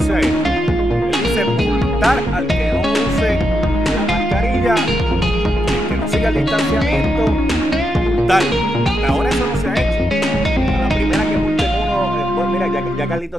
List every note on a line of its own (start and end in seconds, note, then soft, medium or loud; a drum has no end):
0.00 0.66 D#3 medium
0.00 0.66 C#4 medium
0.00 0.41 D#4 medium
0.00 0.66 F4 medium
0.00 kick medium
0.11 0.20 C#4 medium
0.22 0.31 D#2 loud
0.22 snare loud
0.34 0.43 C#4 medium
0.45 0.54 C2 medium
0.45 0.54 C#4 medium
0.45 1.15 F4 medium
0.57 0.66 D#4 medium
0.68 0.77 A#1 loud
0.68 2.48 C#3 medium
0.68 0.77 G#3 medium
0.68 2.48 A#3 medium
0.68 2.48 G#4 medium
0.68 kick loud
0.79 0.88 G#3 medium
0.91 0.99 A#2 loud
1.02 1.11 A#3 medium
1.13 1.22 C#4 medium
1.13 1.19 G#4 loud
1.13 snare loud
1.25 1.33 A#1 medium
1.25 1.34 A#3 medium
1.25 1.59 A#4 loud
1.36 1.45 G#3 medium
1.47 1.56 A#2 loud
1.47 1.57 G#3 medium
1.59 1.68 A#1 loud
1.59 1.68 G#3 medium
1.59 2.23 G#4 medium
1.59 kick medium
1.70 1.79 G#3 medium
1.82 1.90 A#1 medium
1.82 1.91 C#4 medium
1.82 kick medium
1.93 2.02 A#3 medium
2.04 2.13 A#1 loud
2.04 snare loud
2.16 2.25 A#3 medium
2.27 2.36 G1 medium
2.27 2.36 A#3 medium
2.39 2.48 C#4 medium
2.50 2.58 F1 loud
2.50 7.91 D#3 medium
2.50 2.59 F3 medium
2.50 6.10 G#3 medium
2.50 2.85 D#4 medium
2.50 7.91 F4 medium
2.50 kick loud
2.61 2.70 F3 medium
2.72 2.81 F2 loud
2.84 2.93 G#3 medium
2.84 3.19 C#4 medium
2.95 3.04 D#4 medium
2.95 snare loud
3.06 3.15 F1 medium
3.06 3.15 G#3 medium
3.18 3.27 F3 medium
3.18 4.05 D#4 medium
3.18 kick medium
3.29 3.38 F2 loud
3.29 3.38 F3 medium
3.40 3.49 F1 loud
3.40 3.50 F3 medium
3.40 kick medium
3.52 3.61 F3 medium
3.63 3.72 F1 loud
3.63 3.72 D#4 medium
3.63 kick medium
3.74 3.84 G#3 medium
3.86 3.95 G1 medium
3.86 snare loud
3.97 4.06 G#3 medium
4.08 4.17 F1 medium
4.08 4.18 G#3 medium
4.08 4.79 F4 loud
4.20 4.29 D#4 medium
4.31 4.40 F1 loud
4.31 4.40 F3 medium
4.31 kick loud
4.43 4.52 F3 medium
4.54 4.63 F2 medium
4.65 4.75 G#3 medium
4.77 4.86 D#4 medium
4.77 4.87 G#4 loud
4.77 snare loud
4.88 4.97 F1 medium
4.88 4.97 G#3 medium
4.88 5.22 A#4 loud
5.00 5.09 F3 medium
5.00 kick medium
5.11 5.20 F2 loud
5.11 5.20 F3 medium
5.22 5.31 F1 loud
5.22 5.32 F3 medium
5.22 5.86 G#4 medium
5.22 kick medium
5.34 5.43 F3 medium
5.45 5.54 F1 loud
5.45 5.54 D#4 medium
5.45 kick medium
5.56 5.66 G#3 medium
5.68 5.77 F1 medium
5.68 snare loud
5.79 5.88 G#3 medium
5.91 5.99 C2 medium
5.91 6.00 G#3 medium
6.02 6.11 D#4 medium
6.13 6.22 C#2 loud
6.13 6.22 F3 medium
6.13 7.93 C#4 medium
6.13 6.48 D#4 medium
6.13 kick loud
6.25 6.34 F3 medium
6.36 6.45 C#3 loud
6.47 6.82 C#4 medium
6.47 6.57 C#4 medium
6.59 6.68 D#4 medium
6.59 snare loud
6.70 6.79 C#2 medium
6.70 6.79 C#4 medium
6.81 6.90 F3 medium
6.81 7.72 D#4 medium
6.81 kick medium
6.93 7.02 C#3 loud
6.93 7.02 F3 medium
7.04 7.13 C#2 loud
7.04 7.13 F3 medium
7.04 kick medium
7.15 7.25 F3 medium
7.27 7.36 C#2 loud
7.27 7.36 D#4 medium
7.27 kick medium
7.38 7.47 C#4 medium
7.49 7.58 D#2 medium
7.49 snare loud
7.61 7.70 C#4 medium
7.72 7.81 C2 medium
7.72 7.81 C#4 medium
7.72 8.43 F4 medium
7.84 7.93 D#4 medium
7.95 8.04 A#1 loud
7.95 9.75 C#3 medium
7.95 8.04 G#3 medium
7.95 9.75 A#3 medium
7.95 9.75 G#4 medium
7.95 kick loud
8.06 8.15 G#3 medium
8.18 8.27 A#2 loud
8.29 8.38 A#3 medium
8.40 8.50 C#4 medium
8.40 8.52 G#4 loud
8.40 snare loud
8.52 8.61 A#1 loud
8.52 8.61 A#3 medium
8.52 8.84 A#4 loud
8.63 8.72 G#3 medium
8.75 8.84 A#2 loud
8.75 8.84 G#3 medium
8.86 8.95 A#1 loud
8.86 8.95 G#3 medium
8.86 9.50 G#4 medium
8.86 kick medium
8.97 9.06 G#3 medium
9.09 9.18 A#1 medium
9.09 9.18 C#4 medium
9.09 kick medium
9.20 9.29 A#3 medium
9.31 9.40 A#1 medium
9.31 snare loud
9.43 9.52 A#3 medium
9.54 9.63 G1 loud
9.54 9.63 A#3 medium
9.66 9.75 C#4 medium
9.77 9.86 F1 loud
9.77 11.57 D#3 medium
9.77 9.86 F3 medium
9.77 11.57 G#3 medium
9.77 10.11 D#4 medium
9.77 13.20 F4 medium
9.77 kick loud
9.88 9.97 F3 medium
10.00 10.08 F2 loud
10.11 10.20 G#3 medium
10.11 10.45 C#4 medium
10.22 10.31 D#4 medium
10.22 snare loud
10.34 10.43 F1 medium
10.34 10.43 G#3 medium
10.45 10.54 F3 medium
10.45 10.57 D#4 medium
10.45 kick loud
10.57 10.65 F2 loud
10.57 10.66 F3 medium
10.57 10.90 C4 medium
10.68 10.77 F1 loud
10.68 10.77 F3 medium
10.68 kick medium
10.79 10.88 F3 medium
10.91 10.99 F1 medium
10.91 11.61 D#4 medium
10.91 11.00 D#4 medium
10.91 kick medium
11.02 11.11 G#3 medium
11.13 11.22 G#1 medium
11.13 snare loud
11.25 11.34 G#3 medium
11.36 11.45 F1 medium
11.36 11.45 G#3 medium
11.48 11.57 D#4 medium
11.59 13.20 C3 medium
11.59 13.20 G3 medium
11.59 12.91 F4 loud
11.59 kick loud
11.59 snare medium